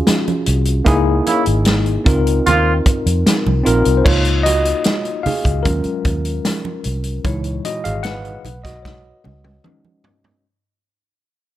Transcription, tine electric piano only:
Already playing: C#4 F4 F#4 G#4
0.84 A#3 D#4 E4 G#4
2.04 C4 D#4 F4 A#4
3.63 C4 D#4 F4 A#4
3.97 C5
4.05 A#3 D#4 F4 C#5
4.43 F#4 D#5
5.23 G#4 F5
5.63 F#3 G#3 C#4 F4 A#4
7.24 A#2 E3 G#3 D#4 E4 C#5
7.65 F#4 D#5
7.84 G#4 F5
8.03 B4 F#5
8.63 F#4 D#5
8.82 F#4 C#5
9.64 G#3 C#4 D#4

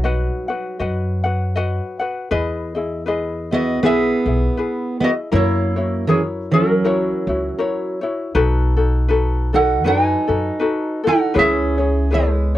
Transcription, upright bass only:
Already playing: B1
0.80 F#2
2.31 E2
3.81 B1
4.26 B1
5.33 F#2
6.83 C#2
7.27 C#2
8.35 B1
9.85 F#2
10.29 F#2
11.36 C#2

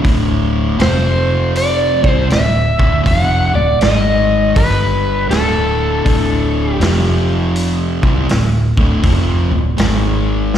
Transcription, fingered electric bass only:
0.05 D1
0.79 F1
2.04 C2
2.30 D1
2.80 D1
3.06 F1
3.54 D1
3.81 G#1
4.56 G1
5.30 D1
6.06 D1
6.80 F1
8.03 C2
8.28 D1
8.77 D1
9.04 F1
9.51 D1
9.79 G#1

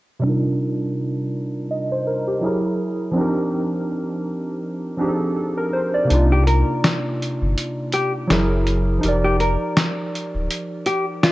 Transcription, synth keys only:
0.19 C3 G3 D4
0.25 D#4 F4 A#4
1.71 D#5
1.92 C5
2.07 A#4
2.28 G4
2.41 F#3 E4 G#4
2.46 A#4
3.12 F3 C4 D4
3.17 D#4 G4 A#4
4.97 F3 C4 D4 D#4
5.01 G4 G#4
5.08 A4
5.36 A4
5.57 A#4
5.73 C5
5.94 D5
6.05 C3 A#3
6.10 D4 D#4
6.14 F4
8.27 F#3 E4 G#4
8.32 A#4
8.98 F3 D#4
9.03 G4 A#4
9.08 D5

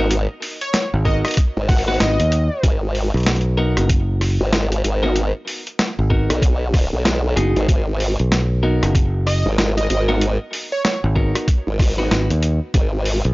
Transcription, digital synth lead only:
0.62 C#5
0.73 C#5
1.05 D#5
1.24 D#5
1.68 F#5
1.88 F#5
2.01 D#5
9.27 D#5
9.77 D#5
9.90 D#5
10.72 C#5
10.84 C#5

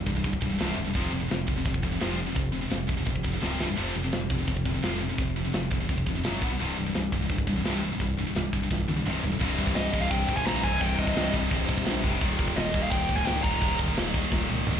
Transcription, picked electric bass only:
0.07 C1
0.24 C1
0.42 C1
0.60 C1
0.78 D#1
0.96 F1
1.13 F1
1.30 F1
1.48 F1
1.66 F1
1.83 F1
2.01 F1
2.36 F1
2.72 F1
2.89 F1
3.07 F1
3.25 F1
3.42 C#1
3.59 C1
3.78 F1
3.96 F1
4.13 F1
4.30 F1
4.48 F1
4.66 F1
4.83 F1
5.18 F1
5.54 F1
5.72 F1
5.89 F1
6.07 F1
6.25 F#1
6.42 B1
6.60 C1
6.78 C1
6.95 C1
7.12 C1
7.30 C1
7.47 C1
7.64 C1
8.00 C1
8.35 C1
8.53 C1
8.71 C1
8.88 C1
9.06 C1
9.23 D#1
9.41 C1
9.59 C1
9.76 C1
9.93 C1
10.11 C1
10.28 A#1
10.47 A#1
10.63 C1
10.81 C1
10.99 C1
11.16 C1
11.34 C1
11.51 C1
11.69 A#1
11.87 A#1
12.04 F1
12.21 D#1
12.39 D#1
12.57 D#1
12.74 D#1
12.92 D#1
13.09 C#1
13.28 C#1
13.44 D#1
13.62 D#1
13.80 D#1
13.98 D#1
14.14 D#1
14.32 D#1
14.50 C#1
14.67 C#1

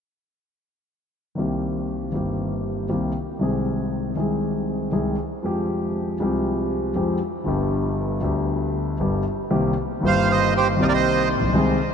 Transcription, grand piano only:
1.35 C2 C3 D#3 A#3 C4
1.39 G4
2.12 G1 G2 D#3 A#3 C4 G4
2.89 C2 C3 D#3 A#3 C4 G4
3.39 C2 C3 D#3 G#3 C4 G#4
4.16 C2 C3 D#3 G#3 C4 G#4
4.92 C2 C3 D#3 G#3 C4 G#4
5.42 F2 F3 G#3 C4 G4
6.18 C2 C3 F3 G#3 C4 G4
6.95 F2 F3 G#3 C4 G4
7.44 G1 G2 D3 G3 B3
7.48 G4
8.20 D2 D3 G3 B3 G4
9.00 G1 G2 D3 G3 B3 G4
9.50 C2 C3 D#3 A#3 C4 G4
10.01 G1 G2 D#3 A#3 C4
10.05 G4
10.76 C2 C3 D#3 A#3 C4
10.81 G4
11.36 A1
11.41 A#1
11.47 B1
11.54 C2 C3 D#3 G#3 C4 G#4

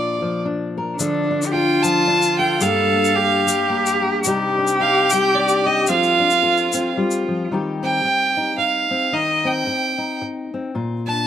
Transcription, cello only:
0.97 D4
1.46 G4
1.52 F4
2.62 A4
3.16 G4
4.24 G4
5.89 F4
6.96 F4

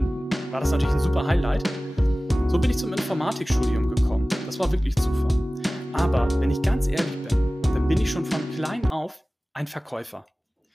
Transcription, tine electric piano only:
Already playing: C#3 B3 E4 F#4
0.62 C#3 C#4 F#4 A#4
0.82 C#3 C#4 F#4 A#4
1.96 C#3 C#4 F#4 A#4
2.29 C#3 B3 D#4 E4 F#4
3.49 C#3 B3 D#4 E4 F#4
4.96 C#3 B3 E4 F#4
5.96 C#3 C#4 F#4 A#4
6.16 C#3 C#4 F#4 A#4
7.30 C#3 C#4 F#4 A#4
7.63 C#3 B3 D#4 E4 F#4
8.83 C#3 B3 D#4 E4 F#4

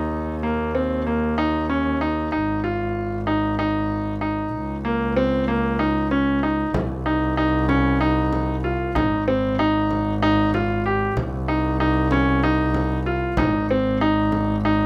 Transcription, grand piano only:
Already playing: D#4
0.43 A#3
0.75 C4
1.07 A#3
1.38 D#4
1.70 C#4
2.01 D#4
2.32 D#4
2.64 F4
3.27 D#4
3.59 D#4
4.21 D#4
4.85 A#3
5.16 C4
5.48 A#3
5.79 D#4
6.11 C#4
6.43 D#4
7.06 D#4
7.37 D#4
7.69 C#4
8.01 D#4
8.64 F4
8.95 D#4
9.28 C4
9.59 D#4
10.22 D#4
10.54 F4
10.86 G4
11.48 D#4
11.80 D#4
12.12 C#4
12.43 D#4
13.06 F4
13.38 D#4
13.71 C4
14.01 D#4
14.65 D#4

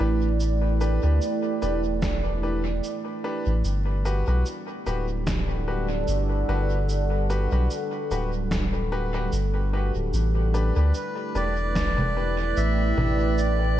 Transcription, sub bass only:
0.00 A1
1.03 D2
1.62 E1
3.46 A1
3.65 G1
4.27 B1
4.86 D1
6.08 G1
6.48 G1
7.52 B1
8.11 D1
9.32 G1
9.95 D1
10.13 A1
10.76 D2
11.35 E1
12.57 A1
12.97 A1

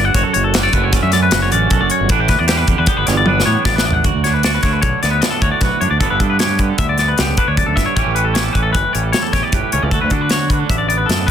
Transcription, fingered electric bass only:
0.15 F#1
0.35 F#1
0.74 F#1
1.03 F#2
1.32 F#1
1.51 A1
1.71 B1
1.82 F#1
2.01 G1
2.10 A1
2.29 D2
2.40 E2
2.68 E2
2.79 E2
2.98 G1
3.08 G1
3.46 A2
3.65 A1
4.05 D2
4.14 D2
4.64 D2
4.83 B1
5.03 D2
5.42 D2
5.61 B1
5.81 F#2
5.91 D2
6.01 G1
6.10 G1
6.20 G2
6.79 D2
7.19 C#2
7.48 D2
7.67 D2
7.77 G1
7.97 A1
8.06 A1
8.55 A1
8.75 G1
8.95 A1
9.34 A1
9.53 G1
9.73 C#2
9.83 C#2
9.92 D2
10.03 D2
10.12 D3
10.70 A1
11.09 F#2

